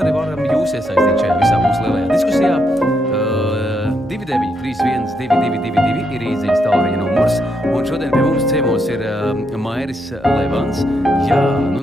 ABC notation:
X:1
M:3/4
L:1/16
Q:1/4=123
K:Fm
V:1 name="Grand piano"
e3 d e3 d c d e f | g2 f4 e2 d f e d | c8 z4 | a4 g4 f4 |
f6 e2 f3 d | e4 d4 c4 | B4 A4 z4 | [Adf]6 g2 [Adf]4 |]
V:2 name="Grand piano" clef=bass
A,,,4 [CE]4 [A,CE]4 | B,,,4 [B,D]4 [F,B,D]4 | [C,G,C]4 G,,4 C,,4 | F,,4 [A,C]4 [F,A,C]4 |
A,,,4 [A,C]4 [F,A,C]4 | B,,,4 [G,D]4 [C,,=E,B,D]4 | [F,A,C]4 C,4 F,,4 | [D,,,D,,]2 [F,A,D]2 [D,,,D,,]2 [F,A,D]2 [D,,,D,,]2 [F,A,D]2 |]